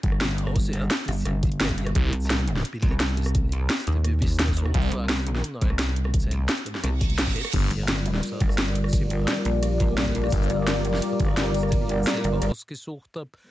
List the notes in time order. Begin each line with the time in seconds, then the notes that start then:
0.03 G1, kick, closed hi-hat
0.12 cross-stick
0.21 snare, closed hi-hat
0.38 closed hi-hat
0.47 cross-stick
0.56 kick, closed hi-hat
0.73 closed hi-hat
0.91 snare, closed hi-hat
1.08 G1, closed hi-hat
1.25 G1, cross-stick, closed hi-hat
1.43 kick, closed hi-hat
1.52 closed hi-hat
1.60 snare, closed hi-hat
1.69 kick, closed hi-hat
1.78 G1, closed hi-hat
1.87 cross-stick, closed hi-hat
1.95 C2, kick, closed hi-hat
2.13 C2, closed hi-hat
2.30 snare, closed hi-hat
2.48 closed hi-hat
2.56 snare
2.65 closed hi-hat
2.82 C2, kick, closed hi-hat
2.91 cross-stick
3.00 snare, closed hi-hat
3.17 closed hi-hat
3.26 cross-stick
3.35 kick, closed hi-hat
3.52 closed hi-hat
3.70 snare, closed hi-hat
3.87 D#2, closed hi-hat
4.04 cross-stick, closed hi-hat
4.22 kick, closed hi-hat
4.39 snare, closed hi-hat
4.48 kick
4.57 closed hi-hat
4.66 cross-stick
4.74 C2, kick, closed hi-hat
4.92 C2, closed hi-hat
5.09 snare, closed hi-hat
5.27 closed hi-hat
5.35 snare
5.44 closed hi-hat
5.61 C2, kick, closed hi-hat
5.70 cross-stick
5.79 snare, closed hi-hat
5.96 closed hi-hat
6.05 cross-stick
6.14 kick, closed hi-hat
6.31 closed hi-hat
6.49 snare, closed hi-hat
6.57 closed hi-hat
6.66 closed hi-hat
6.75 snare
6.84 C2, cross-stick, closed hi-hat, reverse cymbal
7.01 kick, closed hi-hat
7.10 closed hi-hat
7.18 snare, closed hi-hat
7.27 kick
7.36 closed hi-hat
7.45 cross-stick, closed hi-hat
7.53 G1 G3 F4 A#4 D5, kick, closed hi-hat, crash, ride
7.71 G1, closed hi-hat, ride
7.88 snare, closed hi-hat, ride
8.06 closed hi-hat, ride
8.14 snare
8.23 closed hi-hat, ride
8.40 G1, kick, closed hi-hat, ride
8.49 cross-stick
8.58 snare, closed hi-hat, ride
8.75 closed hi-hat, ride
8.84 cross-stick
8.93 kick, closed hi-hat, ride
9.10 closed hi-hat, ride
9.28 snare, closed hi-hat, ride
9.45 A#1, closed hi-hat, ride
9.63 cross-stick, closed hi-hat, ride
9.80 kick, closed hi-hat, ride
9.97 snare, closed hi-hat, ride
10.06 kick
10.15 closed hi-hat, ride
10.24 cross-stick
10.32 G1, kick, closed hi-hat, ride
10.50 G1, closed hi-hat, ride
10.67 snare, closed hi-hat, ride
10.85 closed hi-hat, ride
10.93 snare
11.02 closed hi-hat, ride
11.20 G1, kick, closed hi-hat, ride
11.28 cross-stick
11.37 snare, closed hi-hat, ride
11.54 closed hi-hat, ride
11.63 cross-stick
11.72 kick, closed hi-hat, ride
11.89 closed hi-hat, ride
12.07 snare, closed hi-hat, ride
12.24 G1, closed hi-hat, ride
12.42 G1, cross-stick, closed hi-hat, ride